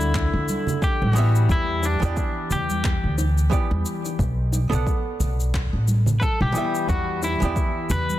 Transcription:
0.00 0.27 D2 medium
0.00 1.11 D3 medium
0.00 1.12 B3 medium
0.00 0.86 E4 loud
0.00 1.13 F#4 medium
0.00 1.14 F#5 medium
0.00 high conga medium
0.00 cabasa soft
0.15 kick medium
0.15 clap medium
0.15 cabasa soft
0.33 0.45 D2 medium
0.49 high conga medium
0.49 cabasa medium
0.67 low conga medium
0.67 cabasa soft
0.82 1.03 G4 loud
0.82 kick medium
0.82 cabasa soft
1.01 1.45 A1 medium
1.01 1.51 F#4 medium
1.01 high bongo soft
1.01 high conga medium
1.13 1.97 E3 medium
1.13 1.99 G3 medium
1.13 1.98 B3 medium
1.13 cabasa medium
1.18 1.99 E5 medium
1.36 cabasa soft
1.49 1.96 E2 medium
1.49 1.85 E4 medium
1.49 kick medium
1.49 cabasa soft
1.82 2.54 D4 medium
1.82 high bongo medium
1.82 cabasa medium
2.00 2.14 E2 loud
2.00 3.47 E3 medium
2.00 3.48 B3 medium
2.00 3.49 G4 medium
2.00 cabasa soft
2.05 3.49 D5 medium
2.17 kick loud
2.17 cabasa soft
2.50 2.97 E2 medium
2.50 3.15 G4 medium
2.50 low conga medium
2.50 cabasa medium
2.70 high conga medium
2.70 cabasa soft
2.84 kick medium
2.84 clap medium
2.84 cabasa soft
3.04 3.47 D2 medium
3.18 high bongo medium
3.18 cabasa medium
3.38 cabasa soft
3.50 4.16 E3 medium
3.50 4.17 B3 medium
3.50 4.17 G4 medium
3.50 4.18 D5 medium
3.50 kick loud
3.50 cabasa soft
3.71 3.82 E2 medium
3.71 high bongo medium
3.71 high conga medium
3.86 cabasa medium
4.05 high bongo soft
4.05 cabasa soft
4.19 4.66 B1 medium
4.19 kick medium
4.19 cabasa soft
4.52 high bongo medium
4.52 cabasa medium
4.70 4.83 B1 loud
4.70 6.50 B3 medium
4.70 6.51 A4 medium
4.70 6.52 D5 medium
4.70 cabasa soft
4.75 6.53 F#5 medium
4.87 kick medium
4.87 cabasa soft
5.20 5.67 B1 medium
5.20 low conga medium
5.20 cabasa medium
5.40 cabasa soft
5.54 kick medium
5.54 clap medium
5.54 cabasa soft
5.73 6.16 A1 medium
5.88 high conga medium
5.88 cabasa medium
6.06 low conga medium
6.06 cabasa soft
6.20 6.42 A4 loud
6.20 6.22 B4 medium
6.20 kick medium
6.20 cabasa soft
6.40 6.52 B1 medium
6.40 6.89 G4 medium
6.40 high bongo soft
6.40 high conga medium
6.52 7.36 E3 medium
6.52 7.38 G3 medium
6.52 7.37 B3 medium
6.52 cabasa medium
6.57 7.39 E5 loud
6.75 cabasa soft
6.89 7.35 E2 medium
6.89 7.24 F#4 medium
6.89 kick medium
6.89 cabasa soft
7.22 7.93 E4 medium
7.22 high bongo medium
7.22 cabasa medium
7.40 7.53 E2 loud
7.40 8.18 E3 medium
7.40 8.18 B3 medium
7.40 8.18 G4 medium
7.40 cabasa soft
7.45 8.18 D5 medium
7.56 kick medium
7.56 cabasa soft
7.90 8.18 E2 medium
7.90 8.18 B4 loud
7.90 low conga medium
7.90 cabasa medium
8.09 high conga medium
8.09 cabasa soft

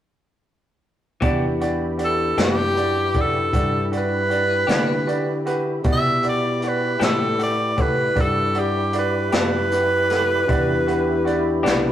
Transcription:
1.21 2.34 E2 medium
1.21 1.44 E3 medium
1.21 1.45 B3 medium
1.21 1.45 D4 medium
1.21 5.82 D4 medium
1.21 1.51 F#4 medium
1.21 1.51 G4 medium
1.21 5.81 G4 medium
1.21 1.45 G4 medium
1.21 5.81 B4 medium
1.21 1.51 D5 medium
1.21 kick medium
1.21 closed hi-hat medium
1.25 5.83 E4 medium
1.60 1.89 F#4 medium
1.60 1.90 G4 soft
1.60 1.90 D5 medium
1.60 closed hi-hat medium
1.98 2.27 F#4 soft
1.98 2.27 G4 soft
1.98 2.28 D5 soft
1.98 closed hi-hat medium
2.05 2.39 A4 medium
2.37 3.50 F#2 medium
2.37 2.61 E3 medium
2.37 2.61 B3 medium
2.37 2.61 D4 medium
2.37 2.67 F#4 soft
2.37 2.67 G4 soft
2.37 2.61 G4 medium
2.37 2.67 D5 medium
2.37 snare medium
2.37 closed hi-hat medium
2.44 3.23 G4 medium
2.77 3.05 F#4 soft
2.77 3.05 G4 soft
2.77 3.06 D5 medium
2.77 closed hi-hat medium
3.14 3.44 F#4 soft
3.14 3.44 G4 soft
3.14 3.44 D5 soft
3.14 kick medium
3.14 closed hi-hat medium
3.21 3.93 A4 medium
3.52 4.65 G2 medium
3.52 3.82 F#4 soft
3.52 3.83 G4 soft
3.52 3.83 D5 soft
3.52 kick medium
3.52 closed hi-hat medium
3.92 4.21 F#4 soft
3.92 4.21 G4 soft
3.92 4.21 D5 soft
3.92 closed hi-hat medium
3.98 5.45 B4 medium
4.30 4.59 F#4 soft
4.30 4.59 G4 soft
4.30 4.59 D5 soft
4.30 closed hi-hat medium
4.67 5.81 D3 medium
4.67 4.92 E3 soft
4.67 4.92 B3 soft
4.67 4.92 D4 medium
4.67 4.97 F#4 soft
4.67 4.91 G4 medium
4.67 4.98 G4 soft
4.67 4.97 D5 medium
4.67 snare medium
4.67 closed hi-hat medium
5.07 5.36 F#4 medium
5.07 5.36 G4 soft
5.07 5.36 D5 medium
5.07 closed hi-hat medium
5.46 5.75 F#4 medium
5.46 5.75 G4 medium
5.46 5.75 B4 medium
5.46 closed hi-hat medium
5.83 6.97 B2 medium
5.83 10.45 E4 medium
5.83 6.14 F#4 medium
5.83 10.44 G4 medium
5.83 6.14 G4 medium
5.83 10.45 B4 medium
5.83 10.44 D5 medium
5.83 6.14 D5 medium
5.83 kick loud
5.83 closed hi-hat medium
5.93 6.26 E5 medium
6.23 6.52 F#4 soft
6.23 6.52 G4 soft
6.23 6.53 D5 medium
6.23 closed hi-hat soft
6.29 6.70 D5 medium
6.62 6.92 F#4 soft
6.62 6.92 G4 soft
6.62 6.92 D5 medium
6.62 closed hi-hat soft
6.68 7.03 B4 medium
7.00 8.13 A2 medium
7.00 7.24 E3 soft
7.00 7.24 B3 medium
7.00 7.24 D4 medium
7.00 7.30 F#4 soft
7.00 7.23 G4 medium
7.00 7.31 G4 soft
7.00 7.30 A4 medium
7.00 snare medium
7.00 closed hi-hat medium
7.04 7.40 A4 medium
7.38 7.68 F#4 soft
7.38 7.68 G4 soft
7.38 7.69 A4 medium
7.38 closed hi-hat medium
7.43 7.83 D5 medium
7.76 8.06 F#4 soft
7.76 8.06 G4 soft
7.76 8.07 A4 medium
7.76 kick medium
7.76 closed hi-hat medium
7.82 8.23 B4 medium
8.15 9.29 G2 medium
8.15 8.45 F#4 soft
8.15 8.45 G4 soft
8.15 8.45 D5 soft
8.15 kick medium
8.15 closed hi-hat medium
8.21 8.61 A4 medium
8.54 8.84 F#4 soft
8.54 8.84 G4 soft
8.54 8.84 D5 medium
8.54 closed hi-hat soft
8.59 8.95 G4 medium
8.93 9.22 F#4 soft
8.93 9.23 G4 soft
8.93 9.23 D5 medium
8.93 closed hi-hat medium
8.99 9.34 B4 medium
9.31 10.46 F#2 medium
9.31 9.57 E3 soft
9.31 9.57 B3 medium
9.31 9.56 D4 medium
9.31 9.61 F#4 soft
9.31 9.61 G4 soft
9.31 9.56 G4 medium
9.31 9.62 D5 medium
9.31 snare medium
9.31 closed hi-hat medium
9.36 11.63 B4 medium
9.71 10.01 F#4 soft
9.71 10.01 G4 soft
9.71 10.01 B4 medium
9.71 closed hi-hat medium
10.10 10.39 F#4 soft
10.10 10.39 G4 soft
10.10 10.39 A4 medium
10.10 snare soft
10.10 closed hi-hat medium
10.47 11.61 E2 medium
10.47 11.92 D4 medium
10.47 11.92 E4 medium
10.47 10.78 F#4 medium
10.47 11.92 G4 medium
10.47 10.78 G4 medium
10.47 11.92 B4 medium
10.47 10.78 D5 medium
10.47 kick medium
10.47 closed hi-hat medium
10.87 11.16 F#4 medium
10.87 11.16 G4 medium
10.87 11.16 B4 medium
10.87 closed hi-hat medium
11.24 11.54 F#4 medium
11.24 11.55 G4 medium
11.24 11.55 D5 medium
11.24 closed hi-hat medium
11.63 11.92 B1 medium
11.63 11.88 E3 medium
11.63 11.88 B3 medium
11.63 11.88 D4 medium
11.63 11.92 F#4 medium
11.63 11.87 G4 medium
11.63 11.92 G4 medium
11.63 11.92 D5 medium
11.63 closed hi-hat medium
11.67 snare loud

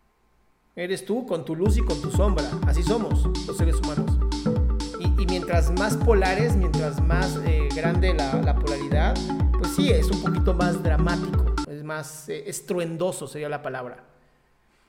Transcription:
1.66 1.71 D4 loud
1.66 kick loud
1.80 1.86 F#4 medium
1.90 1.99 D4 medium
1.90 open hi-hat loud
2.03 2.49 E3 medium
2.03 2.49 G3 medium
2.03 2.49 D4 medium
2.03 2.49 F#4 medium
2.03 2.10 G4 medium
2.14 2.23 D4 loud
2.14 kick loud
2.28 2.32 F#4 loud
2.38 2.47 D4 medium
2.38 open hi-hat loud
2.52 2.62 E3 medium
2.52 2.62 G3 medium
2.52 2.62 D4 medium
2.52 2.62 F#4 medium
2.52 2.56 G4 medium
2.63 2.72 D4 medium
2.63 kick loud
2.76 2.86 F#4 medium
2.86 3.00 E3 medium
2.86 3.00 G3 medium
2.86 3.00 D4 loud
2.86 3.00 D4 medium
2.86 3.00 F#4 medium
2.86 open hi-hat loud
3.01 3.07 G4 medium
3.11 3.16 D4 loud
3.11 kick loud
3.24 3.58 E3 medium
3.24 3.58 G3 medium
3.24 3.58 D4 medium
3.24 3.31 F#4 medium
3.24 3.58 F#4 medium
3.35 3.44 D4 medium
3.35 open hi-hat loud
3.49 3.56 G4 medium
3.59 3.68 D4 loud
3.59 kick loud
3.73 3.77 G4 loud
3.83 3.92 D4 loud
3.83 open hi-hat loud
3.97 4.07 E3 medium
3.97 4.07 A3 medium
3.97 4.07 D4 medium
3.97 4.07 G4 medium
3.97 4.01 A4 medium
4.08 4.17 D4 medium
4.08 kick loud
4.22 4.31 G4 medium
4.32 4.45 D4 medium
4.32 open hi-hat loud
4.45 4.55 E3 medium
4.45 4.55 A3 medium
4.45 4.56 D4 medium
4.45 4.52 A4 medium
4.45 4.56 B4 loud
4.56 4.61 D4 loud
4.56 kick loud
4.70 4.77 G4 medium
4.80 4.89 D4 medium
4.80 open hi-hat loud
4.94 5.01 A4 medium
5.04 5.13 D4 loud
5.04 kick loud
5.18 5.22 G4 loud
5.29 5.38 C#4 loud
5.29 open hi-hat loud
5.43 5.46 A4 medium
5.53 5.62 C#4 medium
5.53 kick loud
5.67 5.76 F#4 medium
5.77 5.90 C#4 loud
5.77 open hi-hat loud
5.90 6.36 D#3 medium
5.90 6.36 B3 medium
5.90 6.36 C#4 medium
5.90 5.98 A4 medium
5.90 6.36 A4 medium
6.01 6.07 C#4 loud
6.01 kick loud
6.15 6.22 F#4 medium
6.25 6.34 C#4 medium
6.25 open hi-hat loud
6.39 6.49 D#3 medium
6.39 6.49 B3 medium
6.39 6.49 C#4 medium
6.39 6.46 A4 medium
6.39 6.49 A4 medium
6.50 6.59 C#4 loud
6.50 kick loud
6.63 6.67 F#4 loud
6.73 6.87 D#3 medium
6.73 6.87 B3 medium
6.73 6.83 C#4 loud
6.73 6.87 C#4 medium
6.73 6.87 A4 medium
6.73 open hi-hat loud
6.88 6.92 A4 medium
6.98 7.07 C#4 medium
6.98 kick loud
7.11 7.45 D#3 medium
7.11 7.45 B3 medium
7.11 7.45 C#4 medium
7.11 7.22 F#4 medium
7.11 7.45 A4 loud
7.22 7.35 C#4 medium
7.22 open hi-hat loud
7.36 7.43 A4 medium
7.46 7.52 C#4 medium
7.46 kick loud
7.60 7.67 F#4 medium
7.70 7.79 C#4 medium
7.70 open hi-hat loud
7.84 7.94 E3 medium
7.84 7.94 A3 medium
7.84 7.94 C#4 medium
7.84 7.94 F#4 medium
7.84 7.91 A4 medium
7.95 8.04 C#4 loud
7.95 kick loud
8.09 8.13 F#4 loud
8.19 8.28 C#4 loud
8.19 open hi-hat loud
8.32 8.42 E3 medium
8.32 8.42 A3 medium
8.32 8.43 C#4 medium
8.32 8.37 A4 medium
8.32 8.43 B4 loud
8.43 8.52 C#4 medium
8.43 kick loud
8.57 8.67 F#4 medium
8.67 8.73 E4 loud
8.67 open hi-hat loud
8.81 8.88 E4 medium
8.91 9.38 E3 medium
8.91 9.39 A3 medium
8.91 9.39 C#4 medium
8.91 9.39 F#4 medium
8.91 8.97 C#5 loud
8.91 kick loud
9.05 9.09 E5 medium
9.16 9.25 C#4 medium
9.16 open hi-hat loud
9.30 9.36 C#4 loud
9.40 9.49 D4 loud
9.40 kick loud
9.54 9.58 F#4 loud
9.64 9.73 D4 loud
9.64 open hi-hat loud
9.64 high woodblock medium
9.77 10.23 E3 medium
9.77 10.23 G3 medium
9.77 10.23 D4 medium
9.77 10.23 F#4 medium
9.77 9.82 G4 medium
9.88 10.02 G4 loud
9.88 kick loud
10.02 10.12 F#4 medium
10.12 10.26 D4 medium
10.12 open hi-hat loud
10.26 10.36 E3 medium
10.26 10.36 G3 medium
10.26 10.36 D4 medium
10.26 10.36 F#4 medium
10.26 10.33 G4 medium
10.26 high woodblock medium
10.37 10.42 D4 loud
10.37 kick loud
10.51 10.57 F#4 medium
10.60 10.74 E3 medium
10.60 10.74 G3 medium
10.60 10.70 D4 medium
10.60 10.74 D4 medium
10.60 10.74 F#4 medium
10.60 open hi-hat loud
10.75 10.81 G4 medium
10.85 10.94 D4 loud
10.85 kick loud
10.98 11.32 E3 medium
10.98 11.32 G3 medium
10.98 11.32 D4 medium
10.98 11.03 F#4 loud
10.98 11.32 F#4 medium
11.09 11.18 D4 loud
11.09 open hi-hat loud
11.23 11.27 G4 medium
11.33 11.47 A4 loud
11.33 kick loud
11.47 11.57 G4 medium
11.58 11.65 D4 loud
11.58 open hi-hat loud
11.58 high woodblock medium

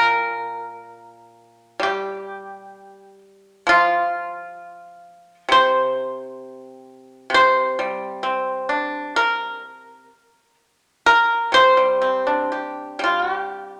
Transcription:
0.00 2.74 A#2 soft
0.00 0.84 G3 soft
0.00 1.77 A#4 medium
1.80 4.59 G3 soft
1.80 3.18 G4 medium
3.67 5.48 F3 medium
3.67 5.48 F4 medium
5.49 7.29 C3 medium
5.49 7.29 C5 medium
7.30 10.09 C3 soft
7.34 8.69 C5 medium
7.79 9.63 G3 soft
8.23 10.10 C4 soft
8.69 9.16 D4 soft
9.16 10.54 A#4 medium
11.06 11.51 A#4 medium
11.52 13.80 C3 soft
11.52 13.00 C5 medium
11.77 12.98 G3 soft
12.02 12.51 C4 soft
12.27 13.80 D4 soft
12.52 13.02 G4 soft
12.99 13.80 G3 soft
13.04 13.22 F4 medium
13.22 13.34 F#4 medium
13.34 13.80 G4 medium

